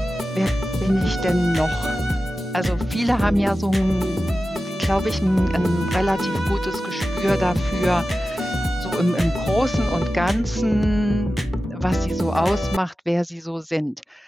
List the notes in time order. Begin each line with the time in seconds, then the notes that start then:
Already playing: B2 A3 B3 D4 F#4 B4 C#5 D5 E5
0.08 shaker
0.19 D5, cross-stick, open hi-hat, high conga, shaker
0.35 shaker
0.46 A1, kick, clap, shaker
0.62 cross-stick, high conga, shaker
0.73 A1, open hi-hat, high conga, low conga, shaker
0.90 F#5
1.01 B1 A3 B3 D4 F#4 A4, kick, low conga, shaker
1.17 A3 B3 D4 F#4 B4, shaker
1.28 B1, cross-stick, open hi-hat, high conga, shaker
1.44 high conga, shaker
1.55 kick, clap, shaker
1.71 A1, shaker
1.83 A3 B3 D4 F#4 D5, open hi-hat, high conga, shaker
1.99 B1, shaker
2.09 kick, low conga, shaker
2.26 shaker
2.38 open hi-hat, high conga, shaker
2.53 shaker
2.64 A1, kick, clap, shaker
2.81 B1, cross-stick, high conga, shaker
2.91 open hi-hat, high conga, low conga, shaker
3.08 B1, shaker
3.19 E2 D3 G3 B3 D4 E4 B4, kick, low conga, shaker
3.35 G3 B3 D4 E4 G4, shaker
3.47 E2, cross-stick, open hi-hat, high conga, shaker
3.62 high conga, shaker
3.73 D5, kick, clap, shaker
3.90 B1, shaker
4.01 F#3 B3 D4 E4 F#4, cross-stick, open hi-hat, high conga, shaker
4.08 G3
4.17 E2, shaker
4.27 E5, kick, low conga, shaker
4.44 shaker
4.56 D5, cross-stick, open hi-hat, high conga, shaker
4.71 shaker
4.83 D2, kick, clap, shaker
4.99 cross-stick, high conga, shaker
5.09 D2, open hi-hat, high conga, low conga, shaker
5.27 B4
5.37 E2 G3 B3 D4 E4 B4, kick, low conga, shaker
5.53 G3 B3 D4 E4 A4, shaker
5.65 E2, cross-stick, open hi-hat, high conga, shaker
5.80 high conga, shaker
5.92 kick, clap, shaker
6.08 D2, shaker
6.19 G3 B3 D4 E4 B4, cross-stick, open hi-hat, high conga, shaker
6.35 E2, shaker
6.46 kick, low conga, shaker
6.63 shaker
6.74 cross-stick, open hi-hat, high conga, shaker
6.89 shaker
7.01 D5, kick, clap, shaker
7.17 cross-stick, high conga, shaker
7.28 B1 B2 A3 B3 D4 F#4 B4, open hi-hat, high conga, low conga, shaker
7.56 B1 D5, kick, low conga, shaker
7.71 A3 B3 D4 F#4 B4, shaker
7.83 B1, cross-stick, open hi-hat, high conga, shaker
7.98 high conga, shaker
8.10 E5, kick, clap, shaker
8.26 F#1, shaker
8.37 A3 B3 D4 F#4 D5 F#5, cross-stick, open hi-hat, high conga, shaker
8.53 B1, shaker
8.64 kick, low conga, shaker
8.81 shaker
8.92 D5, cross-stick, open hi-hat, high conga, shaker
9.08 shaker
9.19 A1 E5, kick, clap, shaker
9.35 cross-stick, high conga, shaker
9.46 A1 B3 D5, open hi-hat, high conga, low conga, shaker
9.74 B1 A3 B3 D4 F#4 A4, kick, low conga
9.90 A3 B3 D4 F#4 B4
10.01 B1, cross-stick, high conga
10.17 high conga
10.28 kick, clap
10.44 A1
10.55 A3 B3 D4 F#4 B4, high conga
10.72 B1
10.82 F#1, kick, low conga
11.10 A1, high conga
11.26 B1
11.38 B1, kick, clap
11.53 A1, cross-stick, high conga
11.64 high conga, low conga
11.81 B1
11.92 E2 D3 G3 B3 D4 E4 G4 B4 D5 E5, kick, low conga, shaker
12.08 G3 B3 D4 E4 B4, shaker
12.20 E2, cross-stick, open hi-hat, high conga, shaker
12.35 G4 D5 E5, high conga, shaker
12.46 D5, kick, clap, shaker
12.63 B1, shaker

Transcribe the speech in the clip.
wer bin ich denn noch? Also viele haben ja so ein, glaube ich, ein, ein relativ gutes Gespür dafür, so im, im Großen und Ganzen, was sie so ausmacht, wer sie so sind.